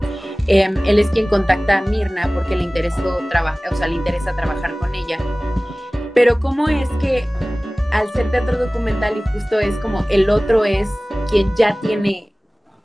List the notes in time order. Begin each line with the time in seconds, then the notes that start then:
0.01 D4 F#4 B4 D5, kick, open hi-hat, cowbell
0.23 D4 F#4 B4 D5
0.39 D2, kick, closed hi-hat, vibraslap
0.60 closed hi-hat
0.75 C#2 C#4 F#4 A4 C#5 D5, kick, closed hi-hat, cowbell
0.97 D2 C#4 F#4 A4 C#5
1.13 A1 D5, kick, snare, closed hi-hat
1.35 closed hi-hat
1.49 A1 C#4 F#4 A4 C#5, kick, closed hi-hat, cowbell
1.71 C#4 F#4 A4 C#5
1.86 C#2 F#5, kick, closed hi-hat
1.94 G5
2.01 F#5
2.09 closed hi-hat
2.23 C#2 C#4 F#4 A4 C#5 E5, kick, closed hi-hat, cowbell
2.45 B1 C#4 F#4 A4 C#5, closed hi-hat
2.60 A1, kick, snare, closed hi-hat
2.82 closed hi-hat
2.97 C#4 F#4 A4 C#5, kick, closed hi-hat, cowbell
3.18 C#4 F#4 A4 C#5, closed hi-hat
3.34 G1 D5, kick, closed hi-hat
3.56 closed hi-hat
3.71 F#1 D4 F#4 B4 D5, kick, closed hi-hat, cowbell
3.92 F#1 D4 F#4 B4 D5, closed hi-hat
4.08 G1, kick, snare, closed hi-hat
4.31 closed hi-hat
4.44 E1 D4 F#4 B4 D5, kick, snare, closed hi-hat, cowbell
4.66 D4 F#4 B4 D5, closed hi-hat
4.82 F#1, kick, closed hi-hat
5.04 closed hi-hat
5.18 G1 D4 F#4 B4 D5, kick, closed hi-hat, cowbell
5.41 A1 D4 F#4 B4 D5
5.56 kick, snare, closed hi-hat
5.78 closed hi-hat
5.93 D4 F#4 B4 D5, kick, closed hi-hat, cowbell
6.15 D4 F#4 B4 D5, closed hi-hat
6.30 D2, kick, closed hi-hat
6.51 closed hi-hat
6.66 C#2 A3 D4 F#4 B4 C#5, kick, closed hi-hat, cowbell
6.89 D2 A3 D4 F#4 C#5
7.03 A1 C#5, kick, snare, closed hi-hat
7.26 closed hi-hat
7.40 A1 A3 D4 F#4 C#5, kick, snare, closed hi-hat, cowbell
7.63 A3 D4 F#4 C#5, closed hi-hat
7.78 C#2 D5, kick, closed hi-hat
8.00 closed hi-hat
8.14 C#2 A3 D4 F#4 C#5, kick, closed hi-hat, cowbell
8.36 B1 A3 D4 F#4 C#5
8.51 A1 E5, kick, snare, closed hi-hat
8.74 closed hi-hat
8.89 A3 D4 F#4 C#5, kick, closed hi-hat, cowbell
9.10 A3 D4 F#4 C#5, closed hi-hat
9.26 G1 F#5, kick, closed hi-hat
9.47 closed hi-hat
9.62 F#1 D4 F#4 B4 D5, kick, closed hi-hat, cowbell
9.85 F#1 D4 F#4 B4 D5
10.00 G1, kick, snare, closed hi-hat
10.21 closed hi-hat
10.35 E1 D4 F#4 B4 D5, kick, snare, closed hi-hat, cowbell
10.58 D4 F#4 B4 D5, closed hi-hat
10.73 F#1 B4, kick
11.10 G1 D4 F#4 B4 D5, cowbell
11.31 A1 D4 F#4 B4 D5
11.47 kick
11.69 snare
11.83 D4 F#4 B4 D5, snare, cowbell
12.06 B4 D5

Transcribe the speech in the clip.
Em, él es quien contacta a Mirna porque le interesó o sea, le interesa trabajar con ella. Pero cómo es que al ser teatro documental y justo es como el otro es quien ya tiene